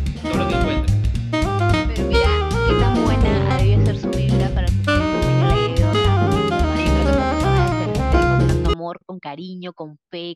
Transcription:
0.06 upright bass D#2, ride
0.15 snare
0.24 tenor saxophone D#4, snare
0.33 upright bass F2, upright piano C3 G3 F4 A#4 C#5, tenor saxophone G4, hi-hat pedal, ride
0.43 upright bass D#2
0.50 upright bass A#1, tenor saxophone F4, snare, ride
0.60 upright bass G2, tenor saxophone D#4, ride
0.77 muted upright bass stroke, kick
0.87 upright bass G#2, hi-hat pedal, ride
1.04 kick, ride
1.14 upright bass A#2, ride
1.33 tenor saxophone D#4
1.41 upright bass G#2, hi-hat pedal, ride
1.46 tenor saxophone G4
1.59 tenor saxophone F4, ride
1.69 upright bass F2, snare, ride
1.73 tenor saxophone D#4
1.85 muted upright bass stroke, kick
1.96 upright bass C#2, upright piano G3 C4 F4 A#4 C#5, hi-hat pedal, ride
2.12 tenor saxophone A#4, kick
2.23 upright bass D#2, tenor saxophone G#4, ride
2.42 tenor saxophone G4
2.51 upright bass A#1, tenor saxophone A#4, snare, hi-hat pedal, ride
2.67 upright piano F3 A#3 D#4 G#4 C5, tenor saxophone G#4, kick
2.78 upright bass G#1, snare
2.83 tenor saxophone G4
2.94 upright piano F3 A#3 D#4 G#4 A#4, tenor saxophone D#4, muted upright bass stroke, snare
3.05 upright bass G1, snare, hi-hat pedal
3.09 tenor saxophone C4
3.21 upright piano D#3 G#3 C#4 G4 A#4, tenor saxophone G#3, kick, crash
3.31 upright bass F1
3.36 tenor saxophone G3
3.50 tenor saxophone C4
3.59 upright bass G#1, hi-hat pedal, ride
3.75 upright piano D#3 G#3 C#4 G4 A#4
3.85 upright bass A#1, ride
4.02 upright piano G3 C4 F4 A#4 C#5, muted upright bass stroke
4.13 upright bass C2, hi-hat pedal, ride
4.29 upright piano G3 C4 F4 A#4 C#5, snare, ride
4.40 upright bass D#2, snare, ride
4.49 upright bass A#1
4.57 upright bass G#1, kick
4.67 upright bass G2, hi-hat pedal, ride
4.84 tenor saxophone D4, ride
4.95 upright bass F2, ride
5.00 tenor saxophone D#4
5.11 upright piano F3 A#3 D#4 G#4 C5, muted upright bass stroke
5.22 upright bass C3, hi-hat pedal, ride
5.42 tenor saxophone G4
5.50 upright bass A#2, ride
5.54 tenor saxophone G#4
5.69 tenor saxophone C4
5.76 upright bass G#2, hi-hat pedal, ride
5.82 tenor saxophone D#4
5.93 tenor saxophone G#4, snare, ride
6.04 upright bass G2, tenor saxophone G4, ride
6.17 upright piano D#3 G#3, tenor saxophone F4
6.21 upright piano C#4 G4 A#4
6.27 tenor saxophone G4, hi-hat pedal, ride
6.32 upright bass F2, tenor saxophone G#4
6.48 tenor saxophone F4, ride
6.59 upright bass D#2, ride
6.64 tenor saxophone D#4
6.75 snare
6.86 upright bass C#2, upright piano D#3 G#3 C#4 G4 A#4, hi-hat pedal, ride
6.95 snare
7.02 tenor saxophone C#4, snare, ride
7.13 upright bass D#2, ride
7.19 tenor saxophone C4
7.32 tenor saxophone D#4
7.40 upright bass C2, hi-hat pedal, ride
7.44 tenor saxophone G4
7.56 tenor saxophone F4, ride
7.67 upright bass A#1, ride
7.72 tenor saxophone D#4
7.86 tenor saxophone G#3
7.95 upright bass C#2, tenor saxophone C4, hi-hat pedal, ride
8.11 upright piano F3 A#3 D#4 G#4 C5, tenor saxophone F4, kick, ride
8.22 upright bass C2, ride
8.38 upright piano F3 A#3 D#4 G#4 C5, snare
8.49 upright bass D#2, hi-hat pedal, ride
8.65 tenor saxophone G#4, kick, ride

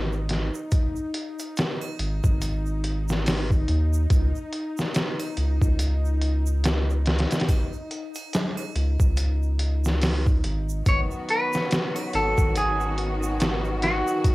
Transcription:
Already playing: analog synth bass G#1, synth drone D#4
0.12 shaker
0.29 snare, closed hi-hat
0.54 shaker
0.71 kick, closed hi-hat, shaker
0.96 shaker
1.14 closed hi-hat
1.39 closed hi-hat, shaker
1.57 snare, closed hi-hat, shaker
1.81 triangle, shaker
1.99 analog synth bass G#1, closed hi-hat
2.24 analog synth bass G#1, kick, shaker
2.42 closed hi-hat, shaker
2.66 shaker
2.84 closed hi-hat
3.08 snare, shaker
3.26 snare, open hi-hat, shaker
3.51 kick, shaker
3.68 analog synth bass D#2, closed hi-hat
3.93 shaker
4.10 analog synth bass C#2, kick, closed hi-hat, shaker
4.35 shaker
4.53 closed hi-hat
4.77 snare, shaker
4.94 snare, closed hi-hat, shaker
5.20 closed hi-hat, triangle, shaker
5.37 analog synth bass C#2, closed hi-hat
5.62 analog synth bass C#2, kick, shaker
5.79 closed hi-hat, shaker
6.05 shaker
6.22 closed hi-hat
6.46 shaker
6.64 snare, closed hi-hat, shaker
6.90 shaker
7.06 snare, closed hi-hat
7.19 snare, closed hi-hat
7.31 snare, closed hi-hat, shaker
7.40 snare, closed hi-hat
7.48 kick, closed hi-hat, triangle, shaker
7.73 shaker
7.91 closed hi-hat
8.14 closed hi-hat, triangle, shaker
8.33 snare, closed hi-hat, shaker
8.57 triangle, shaker
8.76 analog synth bass C#2, closed hi-hat
9.00 analog synth bass C#2, kick, shaker
9.17 closed hi-hat, shaker
9.43 shaker
9.59 closed hi-hat
9.84 snare, shaker
10.02 snare, open hi-hat, shaker
10.26 kick, shaker
10.44 analog synth bass G#1, closed hi-hat
10.69 shaker
10.86 analog synth bass G#1, string section D#3 F#3 B3 F#4, synth drone C#4, clean electric guitar C#5, kick, closed hi-hat, shaker
11.11 shaker
11.29 clean electric guitar B4, closed hi-hat
11.53 snare, shaker
11.71 snare, closed hi-hat, shaker
11.96 closed hi-hat, triangle, shaker
12.13 analog synth bass G#1, clean electric guitar A4, closed hi-hat
12.38 analog synth bass G#1, kick, shaker
12.56 clean electric guitar G#4, closed hi-hat, shaker
12.81 shaker
12.98 closed hi-hat
13.23 shaker
13.40 snare, closed hi-hat, shaker
13.65 shaker
13.82 clean electric guitar F#4, snare, closed hi-hat
14.07 shaker
14.24 kick, closed hi-hat, shaker

